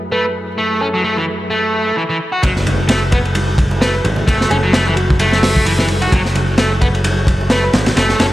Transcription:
Already playing: tonewheel organ F#2 F#3 A3 E4 G#4 B4
0.12 overdriven electric guitar A3, soft synth lead B4
0.25 soft synth lead B4
0.58 overdriven electric guitar A3
0.81 overdriven electric guitar C#4, soft synth lead A4
0.94 overdriven electric guitar F#3, soft synth lead A4
1.04 overdriven electric guitar A3
1.17 overdriven electric guitar E3
1.50 overdriven electric guitar A3
1.96 overdriven electric guitar E3
2.09 overdriven electric guitar E3
2.32 overdriven electric guitar F#4
2.42 picked electric bass F#1, overdriven electric guitar F#3, tonewheel organ F#3 E4 G#4 A4 B4, kick, ride, impact
2.56 snare
2.66 ride, high conga, low conga
2.89 overdriven electric guitar A3, snare, ride
3.02 high conga
3.12 overdriven electric guitar B3, kick, ride
3.25 ride
3.35 ride, high conga
3.58 kick, ride
3.71 muted conga, high conga
3.81 overdriven electric guitar A3, soft synth lead B4, snare, ride
3.95 soft synth lead B4
4.04 picked electric bass G#1, ride, high conga
4.16 muted conga, low conga
4.27 picked electric bass F#1, overdriven electric guitar A3, kick, ride
4.41 snare
4.50 picked electric bass F#1, overdriven electric guitar C#4, soft synth lead A4, ride, high conga, low conga
4.63 overdriven electric guitar F#3
4.73 overdriven electric guitar A3, snare, ride
4.87 overdriven electric guitar E3, high conga
4.97 soft synth lead F#4, ride, muted conga
5.10 kick
5.19 overdriven electric guitar A3, ride, high conga
5.32 snare
5.43 snare, open hi-hat
5.56 kick, high conga
5.66 overdriven electric guitar E3, ride
5.79 overdriven electric guitar E3, snare
5.88 ride, high conga
6.02 overdriven electric guitar F#4, ride, muted conga, low conga
6.12 picked electric bass F#1, overdriven electric guitar F#3, tonewheel organ C#5, kick, ride
6.25 snare
6.35 ride, high conga, low conga
6.58 overdriven electric guitar A3, snare, ride
6.72 high conga
6.81 overdriven electric guitar B3, kick, ride
6.95 ride
7.04 ride, high conga
7.27 kick, ride
7.41 muted conga, high conga
7.50 overdriven electric guitar A3, soft synth lead B4, snare, ride
7.63 soft synth lead B4
7.73 picked electric bass G#1, snare, ride, high conga
7.86 snare, ride, muted conga, low conga
7.97 picked electric bass F#1, overdriven electric guitar A3, snare, ride
8.09 snare
8.19 picked electric bass F#1, overdriven electric guitar C#4, soft synth lead A4, snare, ride, high conga, low conga

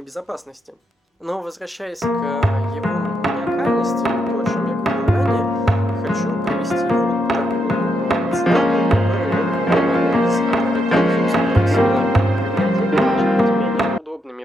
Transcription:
1.99 harp A#3, synth drone C5, darbuka tek
2.43 darbuka tek, darbuka dum
2.64 darbuka tek
2.83 harp G#3, darbuka tek
3.05 darbuka tek
3.24 harp C#4, darbuka tek
3.46 harp F4, darbuka tek
3.65 harp A#3, darbuka tek
4.05 darbuka tek
4.27 darbuka tek
4.46 harp G#3, darbuka tek
4.86 harp C#4, darbuka tek
5.08 harp F4, darbuka tek, darbuka dum
5.26 harp A#3, darbuka tek
5.67 darbuka tek, darbuka dum
5.89 darbuka tek
6.07 harp G#3, darbuka tek
6.30 darbuka tek
6.47 harp C#4, darbuka tek
6.70 harp F4, darbuka tek
6.89 harp A#3, darbuka tek
7.30 darbuka tek
7.51 darbuka tek
7.69 harp G#3, darbuka tek
8.10 harp C#4, darbuka tek
8.31 harp F4, darbuka tek
8.46 upright piano F3 G#3
8.51 harp A#3, upright piano A#3, darbuka tek
8.55 upright piano C#4
8.91 darbuka tek, darbuka dum
9.14 darbuka tek
9.32 harp G#3, darbuka tek
9.54 darbuka tek
9.67 upright piano F3 G#3
9.72 upright piano A#3, harp C#4, darbuka tek
9.76 upright piano C#4
9.94 harp F4, darbuka tek
10.13 harp A#3, darbuka tek
10.53 darbuka tek
10.75 darbuka tek
10.91 upright piano F3 G#3 A#3, harp G#3, darbuka tek
10.96 upright piano C#4
11.34 harp C#4, darbuka tek
11.55 harp F4, darbuka tek, darbuka dum
11.71 upright piano D#3 G3, darbuka tek
11.77 harp A#3, upright piano A#3 C4
11.97 darbuka tek
12.15 darbuka tek, darbuka dum
12.38 darbuka tek
12.57 harp G3, darbuka tek
12.79 darbuka tek
12.92 upright piano D#3 G3
12.97 upright piano A#3, harp C4, darbuka tek
13.02 upright piano C4
13.18 harp F4, darbuka tek
13.38 harp A#3, darbuka tek
13.79 darbuka tek

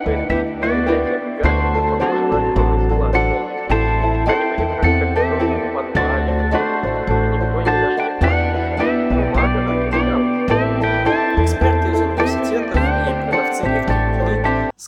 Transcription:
Already playing: steel-string acoustic guitar D4, pedal steel guitar B4 F#5
0.06 upright bass D2, ukulele D4 E4 B4
0.29 upright bass D2, steel-string acoustic guitar B3, ukulele D4 E4 G4 B4, pedal steel guitar G4 E5
0.62 steel-string acoustic guitar B3, ukulele D4 E4 B4, pedal steel guitar F#4 D5
0.86 ukulele D4 E4 G4 B4
1.43 upright bass D2, steel-string acoustic guitar A3, ukulele D4 F#4 A4 C5, pedal steel guitar F#4 C5
1.74 ukulele D4 F#4 A4
2.00 steel-string acoustic guitar F#3, pedal steel guitar C4 A4, ukulele D4 F#4 A4 C5
2.32 upright bass A1, ukulele D4 F#4 A4
2.56 upright bass A1, ukulele D4 F#4 A4 C5
2.89 ukulele D4 F#4 A4
3.13 ukulele D4 F#4 A4 C5, steel-string acoustic guitar D4, pedal steel guitar A4 F#5
3.69 upright bass A1, ukulele C4 E4 G4 A4, steel-string acoustic guitar E4, pedal steel guitar C5 A5
4.02 ukulele C4 E4 A4
4.26 ukulele C4 E4 G4 A4, steel-string acoustic guitar E4, pedal steel guitar C5 G5
4.58 upright bass E2, ukulele C4 E4 A4
4.83 upright bass E2, steel-string acoustic guitar C4, ukulele C4 E4 G4 A4, pedal steel guitar A4 F#5
5.15 steel-string acoustic guitar C4, ukulele C4 E4 A4, pedal steel guitar G4 E5
5.39 ukulele C4 E4 G4 A4
5.56 steel-string acoustic guitar A#3, pedal steel guitar D5
5.95 upright bass D2, steel-string acoustic guitar A3, ukulele D4 F#4 A4 C5, pedal steel guitar F#4 D5
6.28 ukulele D4 F#4 C5
6.51 steel-string acoustic guitar A3, ukulele D4 F#4 A4 C5, pedal steel guitar F#4 C5
6.83 upright bass A1, ukulele D4 F#4 C5
7.07 upright bass A1, ukulele D4 F#4 A4 C5
7.41 ukulele D4 F#4 C5
7.65 ukulele D4 F#4 A4 C5, steel-string acoustic guitar F#4, pedal steel guitar C5 A5
7.97 steel-string acoustic guitar E4, pedal steel guitar B4 G5
8.21 upright bass E2, steel-string acoustic guitar D4, ukulele D4 E4 G4 B4, pedal steel guitar B4 F#5
8.54 ukulele D4 E4 B4
8.77 steel-string acoustic guitar B3, ukulele D4 E4 G4 B4, pedal steel guitar G4 E5
9.10 upright bass B1, ukulele D4 E4 B4
9.19 steel-string acoustic guitar A3
9.25 pedal steel guitar D5
9.34 upright bass B1, steel-string acoustic guitar B3, ukulele D4 E4 G4 B4, pedal steel guitar G4 D5
9.67 ukulele D4 E4 B4
9.91 steel-string acoustic guitar B3, ukulele D4 E4 G4 B4, pedal steel guitar G4 D5
10.48 upright bass A1, steel-string acoustic guitar C4, ukulele C4 E4 G4 A4, pedal steel guitar G4 E5
10.80 ukulele C4 E4 A4, steel-string acoustic guitar E4, pedal steel guitar B4 G5
11.05 ukulele C4 E4 G4 A4, steel-string acoustic guitar E4, pedal steel guitar C5 A5
11.37 upright bass E2, ukulele C4 E4 A4
11.61 upright bass E2, ukulele C4 E4 G4 A4
11.93 ukulele C4 E4 A4
12.17 steel-string acoustic guitar C4, ukulele C4 E4 G4 A4, pedal steel guitar E5
12.21 pedal steel guitar G4
12.59 steel-string acoustic guitar A#3
12.65 pedal steel guitar D5
12.74 upright bass D2, steel-string acoustic guitar D4, ukulele D4 G4 A4 C5, pedal steel guitar C5 G5
13.07 ukulele D4 G4 C5
13.31 steel-string acoustic guitar D4, ukulele D4 G4 A4 C5, pedal steel guitar A4 F#5
13.63 upright bass A1, steel-string acoustic guitar C4, ukulele D4 G4 C5, pedal steel guitar G4 E5
13.87 upright bass A1, steel-string acoustic guitar A3, ukulele D4 G4 A4 C5, pedal steel guitar G4 D5
14.20 ukulele D4 G4 C5
14.44 steel-string acoustic guitar C4, ukulele D4 G4 A4 C5, pedal steel guitar G4 E5

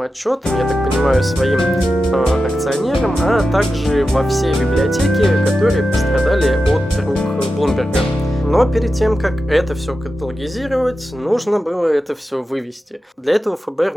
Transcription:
0.44 upright bass C2, nylon-string guitar C3 E3 B3 D4, alto flute G4, kick, closed hi-hat, shaker
0.68 closed hi-hat, shaker
0.90 nylon-string guitar E3 B3 D4, alto flute B4, cross-stick, closed hi-hat, shaker
1.13 upright bass G2, kick, closed hi-hat, shaker
1.36 upright bass G2, nylon-string guitar G2, alto flute C5, kick, closed hi-hat, shaker
1.58 upright bass C2, nylon-string guitar F#3 C#4 F4, cross-stick, closed hi-hat, shaker
1.80 upright bass D#2, alto flute A#4, closed hi-hat, shaker
2.03 kick, closed hi-hat, shaker
2.26 upright bass D2, nylon-string guitar D3 F3 C4 E4, alto flute A4, kick, cross-stick, closed hi-hat, shaker
2.49 closed hi-hat, shaker
2.72 closed hi-hat, shaker
2.76 alto flute A4
2.93 upright bass A1, nylon-string guitar F3 C4 E4, kick, cross-stick, closed hi-hat, shaker
2.98 alto flute D4
3.16 upright bass A1, nylon-string guitar A2, kick, closed hi-hat, shaker
3.39 upright bass A1, nylon-string guitar F3 C4 E4, closed hi-hat, shaker
3.62 cross-stick, closed hi-hat, shaker
3.84 nylon-string guitar E3 B3 D4, kick, closed hi-hat, shaker
4.08 upright bass C2, nylon-string guitar C3, alto flute G4, kick, closed hi-hat, shaker
4.30 tine electric piano G4, closed hi-hat, shaker
4.53 nylon-string guitar E3 B3 D4, alto flute B4, cross-stick, closed hi-hat, shaker
4.75 upright bass G2, tine electric piano E4, kick, closed hi-hat, shaker
4.99 nylon-string guitar G2, upright bass G2, alto flute C5, kick, closed hi-hat, shaker
5.22 upright bass G2, nylon-string guitar E3 B3 D4, cross-stick, closed hi-hat, shaker
5.46 alto flute D5, closed hi-hat, shaker
5.69 alto flute C5, kick, closed hi-hat, shaker
5.93 upright bass C2, nylon-string guitar C3 E3 A3 D4, tine electric piano C5, kick, cross-stick, closed hi-hat, shaker
6.17 closed hi-hat, shaker
6.40 nylon-string guitar E3 A3 D4, closed hi-hat, shaker
6.66 upright bass G2, kick, cross-stick, closed hi-hat, shaker
6.90 nylon-string guitar G2, upright bass G2, kick, closed hi-hat, shaker
7.15 upright bass G2, nylon-string guitar E3 A3 D4, closed hi-hat, shaker
7.41 cross-stick, closed hi-hat, shaker
7.67 nylon-string guitar E3 A3 D4, kick, closed hi-hat, shaker
7.92 upright bass C2, nylon-string guitar C3 E3, tine electric piano C5, kick, snare, splash, shaker
7.96 nylon-string guitar A3 D4

